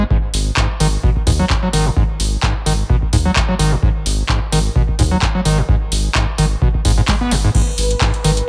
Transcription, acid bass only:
0.10 0.17 G#2 medium
0.57 0.67 G#2 medium
0.80 0.87 D#3 loud
1.03 1.10 B2 medium
1.27 1.31 G#2 medium
1.39 1.45 F#3 loud
1.50 1.54 F#2 medium
1.63 1.69 F#3 loud
1.73 1.87 D#3 loud
1.86 1.89 G#2 medium
1.97 2.03 G#2 medium
2.43 2.53 G#2 medium
2.66 2.73 D#3 loud
2.89 2.96 B2 medium
3.13 3.17 G#2 medium
3.25 3.31 F#3 loud
3.36 3.40 F#2 medium
3.49 3.54 F#3 loud
3.59 3.73 D#3 loud
3.72 3.75 G#2 medium
3.83 3.90 G#2 medium
4.29 4.40 G#2 medium
4.52 4.59 D#3 loud
4.76 4.83 B2 medium
4.99 5.03 G#2 loud
5.11 5.17 F#3 loud
5.22 5.26 F#2 medium
5.35 5.41 F#3 loud
5.45 5.60 D#3 loud
5.58 5.62 G#2 medium
5.69 5.76 G#2 medium
6.15 6.26 G#2 medium
6.38 6.45 D#3 loud
6.62 6.69 B2 medium
6.85 6.92 G#2 medium
6.98 7.01 G#2 loud
7.08 7.15 G#3 medium
7.21 7.33 B3 medium
7.32 7.36 G#2 medium
7.44 7.50 G#2 loud
7.55 7.62 G#2 medium
8.01 8.12 G#2 medium
8.24 8.31 D#3 loud

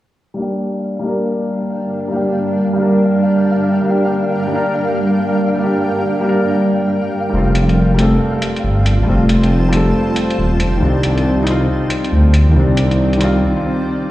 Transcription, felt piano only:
0.34 0.98 G3 medium
0.34 1.00 A#3 medium
0.39 1.02 D4 medium
0.39 1.03 G4 medium
0.99 2.07 G3 medium
0.99 2.09 A#3 medium
1.04 2.11 D4 medium
1.04 2.12 A#4 medium
2.08 2.72 G3 medium
2.08 2.74 A#3 medium
2.13 2.76 D4 medium
2.13 2.77 G4 medium
2.73 3.81 G3 medium
2.73 3.83 A#3 medium
2.78 3.85 D4 medium
2.78 3.86 A#4 medium
3.82 4.46 G3 medium
3.82 4.48 A#3 medium
3.87 4.50 D4 medium
3.87 4.51 G4 medium
4.47 5.54 G3 medium
4.47 5.57 A#3 medium
4.53 5.59 D4 medium
4.53 5.60 A#4 medium
5.56 6.19 G3 medium
5.56 6.22 A#3 medium
5.61 6.24 D4 medium
5.61 6.25 G4 medium
6.21 7.28 G3 medium
6.21 7.31 A#3 medium
6.26 7.32 D4 medium
6.26 7.34 A#4 medium
7.30 7.93 G3 medium
7.30 7.96 A3 medium
7.35 7.98 C4 medium
7.35 7.99 F4 medium
7.94 9.02 G3 medium
7.94 9.05 A3 medium
8.00 9.06 C4 medium
8.00 9.08 A4 medium
9.03 9.67 G3 medium
9.03 9.70 A3 medium
9.09 9.72 C4 medium
9.09 9.73 F4 medium
9.69 10.78 G3 medium
9.69 10.79 A3 medium
9.74 10.80 C4 medium
9.74 10.82 A4 medium
10.77 11.43 D#3 medium
10.77 11.44 G3 medium
10.82 11.45 C4 medium
10.82 11.47 D4 medium
11.42 12.52 G3 medium
11.42 12.51 D#4 medium
11.48 12.54 C4 medium
11.48 12.55 F4 loud
12.51 13.15 D#3 medium
12.51 13.17 G3 medium
12.57 13.19 C4 medium
12.57 13.21 D4 medium
13.16 13.40 D#3 medium
13.16 13.41 G3 medium
13.22 13.43 C4 medium
13.22 13.44 F4 loud

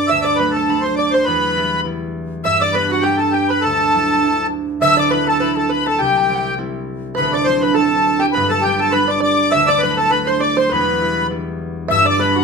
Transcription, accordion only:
0.08 0.26 E5 loud
0.22 0.37 D5 medium
0.36 0.53 B4 loud
0.51 0.84 A4 medium
0.81 0.95 C5 medium
0.96 1.12 D5 medium
1.11 1.25 C5 medium
1.24 1.81 B4 loud
2.45 2.62 E5 loud
2.61 2.75 D5 loud
2.74 2.91 B4 loud
2.90 3.04 F#4 medium
3.02 3.18 G4 loud
3.17 3.33 A4 medium
3.31 3.50 G4 medium
3.49 3.63 B4 medium
3.61 4.47 A4 loud
4.82 4.99 E5 loud
4.99 5.12 D5 loud
5.11 5.28 B4 loud
5.28 5.56 A4 medium
5.58 5.71 A4 medium
5.70 5.87 B4 medium
5.88 6.01 A4 medium
6.00 6.54 G4 medium
7.16 7.33 B4 loud
7.33 7.46 D5 medium
7.44 7.62 C5 loud
7.61 7.74 B4 medium
7.74 8.22 A4 medium
8.20 8.26 G4 medium
8.33 8.51 B4 loud
8.49 8.64 A4 medium
8.62 8.80 G4 loud
8.80 8.94 A4 medium
8.92 9.10 B4 loud
9.08 9.21 D5 medium
9.22 9.53 D5 medium
9.51 9.69 E5 loud
9.67 9.82 D5 loud
9.79 9.98 B4 loud
9.97 10.11 A4 medium
10.10 10.28 B4 loud
10.27 10.41 C5 medium
10.41 10.58 D5 medium
10.58 10.72 C5 loud
10.73 11.27 B4 loud
11.92 12.06 E5 loud
12.10 12.21 D5 loud
12.21 12.37 B4 loud
12.38 12.44 F#4 medium

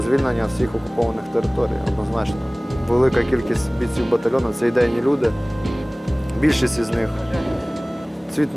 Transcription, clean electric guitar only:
3.12 3.29 C4 medium
3.12 3.29 F4 medium
3.12 3.29 G#4 medium
3.12 3.29 C5 medium
3.97 4.13 C4 medium
3.97 4.13 F4 medium
3.97 4.13 G#4 medium
3.97 4.13 C5 medium
4.81 4.97 C4 medium
4.81 4.97 F4 medium
4.81 4.97 G#4 medium
4.81 4.98 C5 medium
5.65 5.81 C4 medium
5.65 5.81 F4 medium
5.65 5.82 G#4 medium
5.65 5.82 C5 medium
6.49 6.65 C4 medium
6.49 6.66 E4 medium
6.49 6.66 G4 medium
6.49 6.66 C5 medium
7.34 7.50 C4 medium
7.34 7.50 E4 medium
7.34 7.51 G4 medium
7.34 7.51 C5 medium

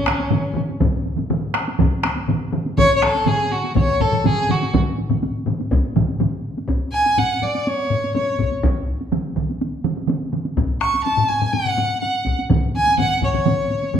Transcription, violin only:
0.00 0.58 C#4 medium
2.78 2.95 C#5 loud
2.96 3.04 C#5 medium
3.03 3.29 A4 medium
3.28 3.53 G#4 medium
3.52 3.76 F#4 medium
3.76 4.02 C#5 medium
4.01 4.20 A4 medium
4.20 4.27 A4 medium
4.26 4.52 G#4 medium
4.51 4.74 F#4 medium
6.92 7.20 G#5 medium
7.18 7.44 F#5 medium
7.43 7.69 D5 medium
7.67 8.15 C#5 medium
8.15 8.49 C#5 medium
10.81 11.04 C#6 medium
11.04 11.30 A5 medium
11.28 11.54 G#5 medium
11.53 12.01 F#5 medium
12.01 12.35 F#5 medium
12.76 12.98 G#5 medium
12.99 13.21 F#5 medium
13.24 13.99 C#5 medium

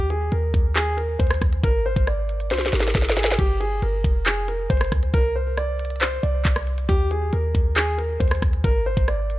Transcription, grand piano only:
0.10 0.30 G#4 medium
0.32 0.73 A#4 medium
0.76 0.95 G#4 medium
0.97 1.17 A#4 medium
1.19 1.39 C5 medium
1.64 1.83 A#4 loud
1.86 2.05 C5 medium
2.08 2.49 D5 medium
2.51 2.70 C5 medium
2.73 3.14 A#4 medium
3.17 3.36 G#4 medium
3.39 3.58 G4 loud
3.60 3.80 G#4 medium
3.83 4.24 A#4 medium
4.26 4.46 G#4 medium
4.48 4.68 A#4 medium
4.70 4.89 C5 medium
5.14 5.33 A#4 loud
5.36 5.55 C5 medium
5.58 5.99 D5 medium
6.01 6.21 C5 medium
6.23 6.85 D5 medium
6.89 7.08 G4 loud
7.11 7.30 G#4 medium
7.33 7.74 A#4 medium
7.76 7.96 G#4 medium
7.98 8.18 A#4 medium
8.20 8.39 C5 medium
8.65 8.84 A#4 loud
8.86 9.05 C5 medium
9.08 9.39 D5 medium

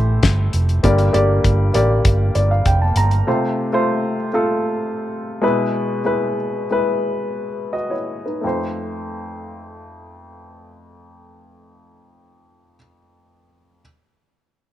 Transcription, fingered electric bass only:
0.00 0.18 A1 medium
0.23 0.48 G1 medium
0.54 0.78 F1 medium
0.84 1.09 G1 medium
1.14 1.39 G1 medium
1.45 1.69 G1 medium
1.75 2.00 A1 medium
2.05 2.30 G1 medium
2.36 2.60 G1 medium
2.66 2.91 F1 medium
2.96 3.21 G1 medium

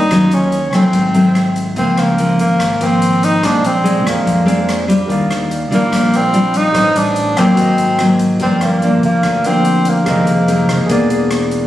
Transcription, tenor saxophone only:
0.00 0.35 D#4 loud
0.34 0.68 C#4 medium
0.70 0.76 C#4 medium
0.74 1.57 C4 loud
1.78 2.00 C4 medium
1.99 2.40 A#3 medium
2.41 2.84 A#3 medium
2.83 3.26 C4 medium
3.24 3.46 D#4 medium
3.45 3.68 D4 medium
3.66 4.07 C4 medium
4.08 4.86 A#3 medium
5.74 6.17 A#3 medium
6.16 6.58 C4 medium
6.56 6.98 D#4 loud
6.97 7.39 D4 medium
7.38 8.20 C4 loud
8.42 8.64 C4 medium
8.62 9.03 A#3 medium
9.05 9.48 A#3 medium
9.47 9.90 C4 medium
9.89 11.12 A#3 medium

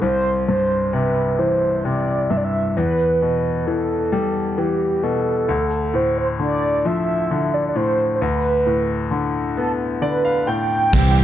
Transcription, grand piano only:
0.02 2.71 C2 soft
0.48 2.26 G2 soft
0.93 1.83 C3 soft
1.39 2.71 E3 soft
1.85 2.73 C3 soft
2.30 2.74 G2 soft
2.77 5.45 E2 soft
3.22 5.00 B2 soft
3.67 4.56 E3 soft
4.12 5.45 G3 soft
4.58 5.46 E3 soft
5.03 5.47 B2 soft
5.49 8.17 D2 medium
5.94 7.72 A2 soft
6.39 7.29 D3 soft
6.85 8.18 F3 soft
7.31 8.19 D3 soft
7.75 8.20 A2 soft
8.22 10.90 D2 soft
8.66 10.44 A2 soft
9.11 10.00 D3 soft
9.57 10.90 B3 soft
10.02 10.90 D3 soft
10.02 10.24 D5 soft
10.25 10.46 F5 soft
10.47 10.92 A2 soft
10.47 10.90 G5 soft
10.94 11.24 C4 medium

